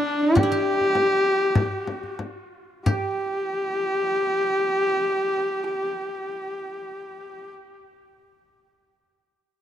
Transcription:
Already playing: guzheng C4 D4 E4 G4, horsehead fiddle D4
0.35 guzheng G4, horsehead fiddle G4, frame drum
0.43 guzheng E4
0.52 guzheng G4
0.81 frame drum
0.95 frame drum
1.55 frame drum
1.87 frame drum
2.03 frame drum
2.19 frame drum
2.86 horsehead fiddle G4, guzheng G4, frame drum

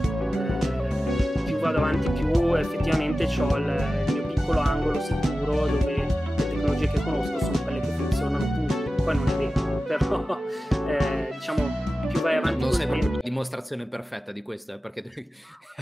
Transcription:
Already playing: string section C#3 G3 B3, analog synth lead C#5
0.04 slap bass A1, clean electric guitar A3, string section A4, kick, closed hi-hat, muted conga, low conga
0.20 tine electric piano C#4 F#4 G4 B4, muted clean electric guitar stroke
0.33 clean electric guitar G3, analog synth lead F#5, closed hi-hat, high conga
0.49 slap bass A1, high conga
0.61 slap bass B1, clean electric guitar B3, analog synth lead E5, snare, clap, closed hi-hat
0.80 analog synth lead C#5
0.90 slap bass C#2, muted clean electric guitar stroke, open hi-hat, muted conga, low conga
1.06 clean electric guitar B3, tine electric piano C#4 F#4 G4 B4, analog synth lead C#5
1.19 clean electric guitar C#4, kick, snare, muted conga
1.35 slap bass A1, muted clean electric guitar stroke, snare
1.47 slap bass A2, high tom, muted conga, high conga
1.65 clean electric guitar B3, high tom
1.76 slap bass C#2, tine electric piano C#4 F#4 G4 C#5, analog synth lead G#4 A4, muted clean electric guitar stroke, mid tom, high conga
1.93 clean electric guitar C#4, analog synth lead B4, mid tom, high conga, low conga
2.05 slap bass F#1, clean electric guitar B3, floor tom, muted conga
2.22 floor tom
2.34 slap bass E1, string section E3 D4 F#5, clean electric guitar E4, analog synth lead D5, kick, closed hi-hat, muted conga, low conga
2.50 tine electric piano D4 F#4 G4 B4
2.63 muted clean electric guitar stroke, closed hi-hat, muted conga, high conga
2.80 slap bass E1, clean electric guitar D4, high conga
2.93 slap bass G1, analog synth lead E5, snare, clap, closed hi-hat, muted conga
3.08 clean electric guitar B3, analog synth lead C#5
3.21 slap bass B1, muted clean electric guitar stroke, open hi-hat, muted conga, low conga
3.37 clean electric guitar B3, tine electric piano D4 F#4 G4 C#5
3.50 slap bass A1, analog synth lead B4, kick, closed hi-hat, muted conga
3.78 slap bass G1, clean electric guitar A3, analog synth lead D5, closed hi-hat, muted conga, high conga
4.07 clean electric guitar B3, tine electric piano D4 F#4 G4 B4, snare, clap, closed hi-hat, high conga
4.24 muted clean electric guitar stroke, high conga, low conga
4.36 slap bass F#1, analog synth lead F#5, kick, open hi-hat, muted conga
4.53 clean electric guitar B3, kick
4.65 slap bass E1, clean electric guitar E4, kick, closed hi-hat, low conga
4.82 tine electric piano D4 F#4 G4 B4, muted clean electric guitar stroke
4.94 clean electric guitar D4, analog synth lead G5, closed hi-hat, muted conga, high conga
5.11 slap bass E1, high conga
5.23 slap bass G1, clean electric guitar B3, analog synth lead E5, snare, clap, closed hi-hat, muted conga
5.52 slap bass B1, analog synth lead D5, muted clean electric guitar stroke, open hi-hat, low conga
5.68 clean electric guitar B3, tine electric piano D4 F#4 G4 C#5
5.81 clean electric guitar D4, analog synth lead C#5, kick, closed hi-hat, muted conga
5.97 slap bass E1, muted clean electric guitar stroke
6.09 slap bass E2, kick, closed hi-hat, high conga
6.26 clean electric guitar E4
6.38 slap bass A1, tine electric piano D4 F#4 G4 B4, analog synth lead C#5, muted clean electric guitar stroke, snare, clap, closed hi-hat, muted conga, high conga
6.55 clean electric guitar D4, analog synth lead D5, high conga, low conga
6.68 slap bass G1, clean electric guitar B3, kick, open hi-hat
6.84 kick
6.96 slap bass A1, string section C#3 G3 B3, clean electric guitar A3, analog synth lead F#5, kick, closed hi-hat, low conga
7.13 tine electric piano C#4 F#4 G4 B4
7.25 muted clean electric guitar stroke, closed hi-hat, high conga
7.39 slap bass A1, clean electric guitar G3, analog synth lead E5, high conga
7.54 slap bass B1, analog synth lead C#5, snare, clap, closed hi-hat, muted conga
7.70 clean electric guitar B3, analog synth lead D5
7.83 slap bass E2, muted clean electric guitar stroke, open hi-hat, low conga
7.99 clean electric guitar B3, tine electric piano C#4 F#4 G4 C#5
8.12 slap bass C#2, analog synth lead F#5, kick, closed hi-hat, muted conga
8.40 slap bass B1, clean electric guitar A3, closed hi-hat, muted conga, high conga
8.68 clean electric guitar B3, tine electric piano C#4 F#4 G4 C#5, analog synth lead A4, snare, clap, closed hi-hat, muted conga, high conga
8.86 analog synth lead B4, muted clean electric guitar stroke, high conga, low conga
8.98 slap bass G1, kick, open hi-hat
9.14 clean electric guitar B3, kick
9.27 slap bass A1, tine electric piano C#4 F#4 G4 A4, analog synth lead C#5, kick, snare, crash
9.56 slap bass A1, tine electric piano C#4 F#4 G4 A4, kick, snare
9.86 analog synth lead B4
10.01 slap bass A1, tine electric piano C#4 F#4 G4 B4, kick, snare
10.15 analog synth lead A4
10.71 slap bass A1, tine electric piano C#4 F#4 G4 C#5, kick, snare
11.00 slap bass A1, tine electric piano C#4 F#4 G4 C#5, kick, snare, crash
11.31 analog synth lead E5
11.57 slap bass B1, string section D3 A3 B3 D4, clean electric guitar B3, kick, crash, muted conga, low conga
11.87 slap bass B1, muted clean electric guitar stroke, closed hi-hat, muted conga, high conga
12.03 clean electric guitar D4, analog synth lead D5, high conga
12.15 tine electric piano D4 F#4 A4 C#5, snare, clap, closed hi-hat, muted conga
12.32 clean electric guitar B3
12.44 slap bass D2, analog synth lead C#5, muted clean electric guitar stroke, closed hi-hat, low conga
12.61 clean electric guitar B3, analog synth lead B4
12.73 slap bass B1, kick, closed hi-hat, muted conga
12.89 tine electric piano D4 F#4 A4 B4
13.01 slap bass D2, clean electric guitar A3, kick, closed hi-hat, high conga

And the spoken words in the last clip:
Eh, più vado avanti, più effettivamente ho il, il, mio piccolo angolo sicuro dove le tecnologie che conosco sono quelle che funzionano, punto. Che poi non è vero, però eh, diciamo più vai avanti. No, non sei tempo... proprio la dimostrazione perfetta di questo, eh, perché